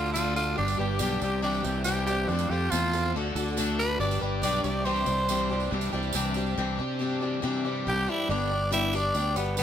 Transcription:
Already playing: fingered electric bass D2, overdriven electric guitar D3, twelve-string acoustic guitar D4 F#4 A4, tenor saxophone F4, tonewheel organ A4 D5 F#5 D6
0.05 tambourine
0.13 twelve-string acoustic guitar D3 A3 D4 F#4 A4, tenor saxophone F4, tambourine
0.36 twelve-string acoustic guitar D4 F#4 A4, tenor saxophone F4, tambourine
0.56 fingered electric bass G1, overdriven electric guitar G2, twelve-string acoustic guitar G3 B3 D4 G4, tenor saxophone D4, tonewheel organ B4 D5 G5, tambourine
0.68 tambourine
0.77 fingered electric bass G1, twelve-string acoustic guitar G3 B3 D4 G4, tenor saxophone G4
0.99 fingered electric bass B1, twelve-string acoustic guitar G2 D3 G3 B3 D4 G4, tenor saxophone G4, tambourine
1.20 fingered electric bass C2, overdriven electric guitar C3, twelve-string acoustic guitar G3 C4 D4 G4, tenor saxophone G4, tonewheel organ C5 E5, tambourine
1.42 twelve-string acoustic guitar C3 E3 G3 C4 D4 G4, tenor saxophone D4
1.54 tambourine
1.63 fingered electric bass C2, overdriven electric guitar E3, twelve-string acoustic guitar G3 C4 D4 G4, tenor saxophone G4, tambourine
1.84 twelve-string acoustic guitar C3 E3 G3 C4 D4 G4, tenor saxophone G4, tambourine
2.06 twelve-string acoustic guitar G3 C4 D4 G4, tenor saxophone G4, tambourine
2.27 fingered electric bass F2, overdriven electric guitar F2, twelve-string acoustic guitar A3 C4, tenor saxophone D4, tonewheel organ A4 F5 C6, tambourine
2.32 twelve-string acoustic guitar F4 A4
2.39 tambourine
2.50 fingered electric bass F2, twelve-string acoustic guitar C4 F4 A4, tenor saxophone G4
2.71 fingered electric bass E2, twelve-string acoustic guitar F3 A3 C4 F4 A4, tenor saxophone F4, tambourine
2.93 twelve-string acoustic guitar C4 F4 A4, tambourine
3.14 fingered electric bass D2, twelve-string acoustic guitar D3 A3 D4 F#4 A4, tonewheel organ D5 F#5 D6
3.35 fingered electric bass D2, overdriven electric guitar D3, twelve-string acoustic guitar D4 F#4 A4, tambourine
3.48 tambourine
3.57 twelve-string acoustic guitar D3 A3 D4 F#4 A4, tambourine
3.79 twelve-string acoustic guitar D4 F#4 A4, tenor saxophone B4, tambourine
4.00 fingered electric bass G1, overdriven electric guitar G2, twelve-string acoustic guitar G3 D4 G4 B4, tonewheel organ B4 G5, tenor saxophone D5, tambourine
4.11 tambourine
4.21 fingered electric bass G1, twelve-string acoustic guitar G3 D4 G4 B4
4.42 fingered electric bass B1, twelve-string acoustic guitar G2 D3 G3 D4 G4 B4, tenor saxophone D5, tambourine
4.64 fingered electric bass C2, overdriven electric guitar C3, twelve-string acoustic guitar G3 C4 D4 G4, tonewheel organ C5 E5, tenor saxophone D5, tambourine
4.85 twelve-string acoustic guitar C3 E3 G3 C4 D4 G4, tenor saxophone C5, tambourine
4.96 tambourine
5.06 fingered electric bass C2, overdriven electric guitar E3, twelve-string acoustic guitar G3 C4 D4 G4, tambourine
5.18 tambourine
5.29 twelve-string acoustic guitar C3 E3 G3 C4 D4 G4, tambourine
5.50 twelve-string acoustic guitar G3 C4 D4 G4
5.60 tambourine
5.71 fingered electric bass C2, twelve-string acoustic guitar G3 C4 D4 G4
5.81 tambourine
5.93 fingered electric bass C2, twelve-string acoustic guitar G3 C4 D4 G4, tambourine
6.03 tambourine
6.13 fingered electric bass C2, twelve-string acoustic guitar C3 E3 G3 C4 D4 G4, tambourine
6.34 twelve-string acoustic guitar C4 D4 G4, tambourine
6.38 twelve-string acoustic guitar G3
6.46 tambourine
6.57 fingered electric bass C2, twelve-string acoustic guitar C3 E3 G3 C4 D4 G4
6.79 fingered electric bass C3, twelve-string acoustic guitar G3 C4 D4 G4
6.99 twelve-string acoustic guitar G3 C4 D4 G4
7.21 overdriven electric guitar E3, twelve-string acoustic guitar G3 C4 D4 G4
7.42 twelve-string acoustic guitar C3 E3 G3 C4 D4 G4, fingered electric bass C3
7.65 twelve-string acoustic guitar G3 C4 D4 G4
7.87 fingered electric bass C2, twelve-string acoustic guitar G3 C4 D4 G4, tenor saxophone G4
8.07 twelve-string acoustic guitar G3 C4 D4 G4, tenor saxophone E4
8.29 fingered electric bass G1, twelve-string acoustic guitar G2 D3 G3 B3 D4 G4, grand piano D4 G4 B4, tenor saxophone D4, tonewheel organ B4 D5 G5 D6
8.50 twelve-string acoustic guitar G3 B3 D4 G4
8.71 twelve-string acoustic guitar G2 D3 G3 B3 D4 G4, grand piano D4 G4 B4, tenor saxophone E4, tambourine
8.93 twelve-string acoustic guitar G3 B3 D4 G4, tenor saxophone D4, tambourine
9.15 fingered electric bass D2, twelve-string acoustic guitar G3 B3 D4 G4, grand piano D4 G4 D5, tambourine
9.36 fingered electric bass G1, twelve-string acoustic guitar G3 B3 D4 G4, tenor saxophone B3, tambourine
9.55 twelve-string acoustic guitar G2 D3 G3 B3 D4 G4, tenor saxophone B3, grand piano D4 G4 B4, tambourine

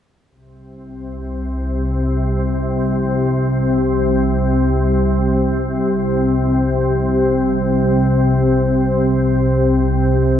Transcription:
0.29 synth drone C2 C3, ambient pad C4
1.66 ambient pad G4
2.89 singing bowl F3
5.66 ambient pad C5
6.56 singing bowl F3
6.74 singing bowl G4
7.54 singing bowl C3

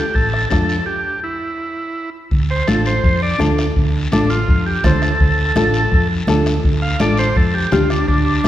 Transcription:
Already playing: transistor combo organ G4
0.14 fingered electric bass A1, transistor combo organ A4, bombo low, high conga, long guiro
0.34 bombo rim
0.50 fingered electric bass F2, nylon-string guitar D4 F4 A4, transistor combo organ A4, bombo low, bombo rim, high conga, short guiro
0.69 short guiro
0.86 transistor combo organ G4
1.24 transistor combo organ E4
2.31 fingered electric bass D2, bombo low, high conga, long guiro
2.51 transistor combo organ C5
2.67 fingered electric bass A1, nylon-string guitar D4 F4 A4, transistor combo organ A4, bombo rim, high conga, short guiro
2.86 transistor combo organ C5, short guiro
3.04 fingered electric bass F2, bombo low, high conga, long guiro
3.23 transistor combo organ D5
3.38 fingered electric bass D2, nylon-string guitar D4 F4 A4, bombo rim, high conga, short guiro
3.58 bombo rim, short guiro
3.76 fingered electric bass D2, bombo low, high conga, long guiro
4.12 fingered electric bass A1, nylon-string guitar D4 F4 A4, transistor combo organ D4, bombo rim, high conga, short guiro
4.30 transistor combo organ F4, short guiro
4.48 fingered electric bass F2, bombo low, high conga, long guiro
4.66 transistor combo organ G4
4.84 fingered electric bass D2, nylon-string guitar D4 F4 C5, transistor combo organ A4, bombo low, bombo rim, high conga, low conga, short guiro
5.02 transistor combo organ A4, bombo rim, short guiro
5.20 fingered electric bass D2, bombo low, high conga, long guiro
5.56 fingered electric bass A1, nylon-string guitar D4 F4 A4, bombo rim, high conga, short guiro
5.74 short guiro
5.92 fingered electric bass F2, bombo low, high conga, long guiro
6.27 fingered electric bass D2, nylon-string guitar D4 F4 A4, bombo rim, high conga, short guiro
6.46 bombo rim, short guiro
6.63 fingered electric bass D2, bombo low, high conga, long guiro
6.82 transistor combo organ F5
6.99 fingered electric bass A1, nylon-string guitar D4 F4 A4, transistor combo organ D5, bombo rim, high conga, short guiro
7.17 transistor combo organ C5, short guiro
7.36 fingered electric bass F2, transistor combo organ A4, bombo low, high conga, long guiro
7.54 transistor combo organ G4
7.72 fingered electric bass D2, nylon-string guitar D4 F4 G4, transistor combo organ F4, bombo rim, high conga, low conga, short guiro
7.90 transistor combo organ D4, bombo rim, short guiro
8.08 fingered electric bass D2, transistor combo organ D4, bombo low, high conga, long guiro
8.44 high conga

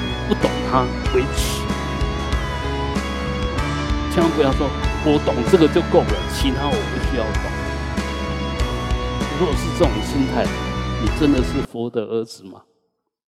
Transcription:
Already playing: clean electric guitar B2 F#3 B3 D4 F#4, distorted electric guitar F#3, lead electric guitar G#5
0.10 fingered electric bass B1, distorted electric guitar B3, twelve-string acoustic guitar A4
0.14 distorted electric guitar F#3
0.41 fingered electric bass B1, distorted electric guitar B2 F#3 B3, clean electric guitar F#3 B3 D4 F#4, twelve-string acoustic guitar B4, lead electric guitar F#5, snare, open hi-hat
0.74 fingered electric bass B1
1.04 fingered electric bass C#2, distorted electric guitar C#3 G#3 C#4, clean electric guitar C#3 E3 G#3 B3 E4, twelve-string acoustic guitar G#4, lead electric guitar E5, kick, open hi-hat
1.36 fingered electric bass C#2, distorted electric guitar G#3 C#4, lead electric guitar C#5, kick
1.67 fingered electric bass C#2, distorted electric guitar C#3 G#3 C#4, clean electric guitar E3 G#3 B3 E4, twelve-string acoustic guitar F#4, snare, open hi-hat
1.98 fingered electric bass C#2, distorted electric guitar G#3 C#4, twelve-string acoustic guitar G#4, kick
2.18 snare
2.31 fingered electric bass C#2, clean electric guitar C#3 E3 G#3 B3 E4, twelve-string acoustic guitar F#4, kick, open hi-hat
2.46 lead electric guitar B4
2.62 fingered electric bass C#2, distorted electric guitar G#3 C#4, twelve-string acoustic guitar G#4
2.93 fingered electric bass C#2, distorted electric guitar C#3 G#3 C#4, clean electric guitar E3 G#3 B3 E4, twelve-string acoustic guitar B4, lead electric guitar C#5, snare, open hi-hat
3.27 fingered electric bass C#2, lead electric guitar C#5
3.43 kick
3.56 fingered electric bass D2, distorted electric guitar D3 A3 D4, clean electric guitar D3 A3 D4 E4, analog synth pad A3 E5, twelve-string acoustic guitar A4, lead electric guitar D5, kick, crash
3.88 fingered electric bass D2, distorted electric guitar A3 D4, kick
4.19 fingered electric bass D2, clean electric guitar D3 A3 D4 E4, distorted electric guitar D3 A3 D4, twelve-string acoustic guitar G#4, snare, open hi-hat
4.50 fingered electric bass D2, distorted electric guitar A3 D4, twelve-string acoustic guitar A4, kick
4.81 fingered electric bass D2, clean electric guitar D3 A3 D4 E4, twelve-string acoustic guitar G#4, lead electric guitar E5, kick, open hi-hat
5.13 fingered electric bass D2, distorted electric guitar A3 D4, twelve-string acoustic guitar A4
5.44 fingered electric bass D2, distorted electric guitar D3 A3 D4, clean electric guitar D3 A3 D4 E4, twelve-string acoustic guitar C#5, snare, open hi-hat
5.77 fingered electric bass D2
6.08 fingered electric bass C#2, clean electric guitar C#3 E3 G#3 B3 E4, distorted electric guitar C#3 G#3, twelve-string acoustic guitar G#4, analog synth pad B4 E5 C#6, lead electric guitar G#5, kick, open hi-hat
6.12 distorted electric guitar C#4
6.39 fingered electric bass C#2, distorted electric guitar G#3 C#4, kick
6.71 fingered electric bass C#2, distorted electric guitar C#3 G#3 C#4, clean electric guitar E3 G#3 B3 E4, twelve-string acoustic guitar F#4, snare, open hi-hat
7.02 fingered electric bass C#2, distorted electric guitar G#3 C#4, twelve-string acoustic guitar G#4, kick
7.34 fingered electric bass C#2, clean electric guitar C#3 E3 G#3 B3 E4, twelve-string acoustic guitar F#4, kick, open hi-hat
7.65 fingered electric bass C#2, distorted electric guitar G#3 C#4, twelve-string acoustic guitar G#4
7.97 fingered electric bass C#2, distorted electric guitar C#3 G#3 C#4, clean electric guitar E3 G#3 B3 E4, twelve-string acoustic guitar B4, lead electric guitar C#5, snare, open hi-hat
8.28 fingered electric bass C#2, lead electric guitar C#5
8.58 fingered electric bass B1, distorted electric guitar B2 F#3, clean electric guitar B2 F#3 B3 D4 F#4, analog synth pad B4 F#5, twelve-string acoustic guitar B4, kick, open hi-hat
8.62 distorted electric guitar B3
8.90 fingered electric bass B1, distorted electric guitar F#3 B3, kick
9.20 fingered electric bass B1, distorted electric guitar B2 F#3 B3, clean electric guitar F#3 B3 D4 F#4, twelve-string acoustic guitar G#4, snare, open hi-hat
9.52 fingered electric bass B1, distorted electric guitar F#3 B3, twelve-string acoustic guitar A4, lead electric guitar D5, kick
9.83 fingered electric bass B1, clean electric guitar B2 F#3 B3 D4 F#4, twelve-string acoustic guitar G#4, lead electric guitar F#5, kick, open hi-hat
10.13 fingered electric bass B1, distorted electric guitar F#3 B3, twelve-string acoustic guitar A4
10.44 fingered electric bass B1, distorted electric guitar B2 F#3 B3, clean electric guitar F#3 B3 D4 F#4, twelve-string acoustic guitar B4, lead electric guitar D5, snare, open hi-hat
10.76 fingered electric bass B1
11.06 fingered electric bass E1, distorted electric guitar E2 B2 E3, clean electric guitar E2 B2 E3 G#3 B3 F#4, twelve-string acoustic guitar G#4, analog synth pad G#4 E6, lead electric guitar E5, kick, open hi-hat
11.37 fingered electric bass E1, distorted electric guitar B2 E3, kick

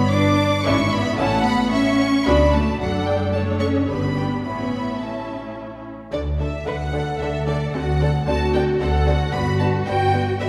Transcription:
Already playing: cello section B3, violin section C#5 B5
0.11 cello section D4, violin section B4 D6
0.39 violin section D5
0.65 double bass section G#1, cello section C#4, viola section D4 E4, violin section E5 C#6
0.92 cello section B3, violin section B5
1.19 double bass section A1, cello section A3, viola section C#4 E4, violin section F#5 A5
1.45 cello section B3, violin section B5
1.72 cello section C#4, violin section E5 C#6
1.99 violin section C#5
2.26 double bass section D2, cello section B3, viola section D4 F#4, violin section D5 B5
2.53 cello section A3, violin section A5
2.80 double bass section F#1, cello section F#3, viola section D4 A4, violin section D5 F#5
3.07 cello section G3, violin section G5
3.33 cello section A3, viola section D4 A4, violin section C#5 A5
3.60 cello section C#4, violin section C#6
3.88 double bass section G1, cello section B3, viola section D4 G4, violin section B4 B5
4.16 violin section G5
4.43 double bass section A1, cello section B3, viola section C#4 E4, violin section E5 B5
4.99 cello section A3, viola section C#4 E4, violin section A5
6.12 double bass section D2, viola section D3 D4, violin section A4 D5
6.39 viola section D3 D4, violin section A4 D5 E5
6.66 double bass section D2, viola section D3 D4, violin section A4 D5 F#5, cello section B4
6.92 viola section D3 D4, cello section A4, violin section A4 D5
7.20 double bass section D2, viola section D3 D4, violin section A4 D5 E5
7.47 viola section D3 D4, violin section A4 D5
7.73 double bass section D2, viola section D3 C4, cello section F#4, violin section A4 D5 F#5
8.00 viola section D3 C4, cello section A4, violin section A4 D5
8.27 double bass section D2, viola section D3 C4, cello section F#4, violin section A4 D5 A5
8.54 viola section D3 C4, violin section A4 D5 G5
8.80 double bass section D2, viola section D3 C4, cello section A4, violin section A4 D5 F#5
9.07 viola section D3 C4, cello section F#4, violin section A4 D5
9.33 double bass section G1, viola section D3 B3, violin section B4 D5 B5
9.59 viola section D3 B3, violin section B4 D5 A5
9.86 double bass section G1, viola section D3 B3, violin section B4 D5 G5
10.13 viola section D3 B3, violin section B4 D5
10.40 double bass section G1, viola section D3 B3, violin section B4 D5 E5

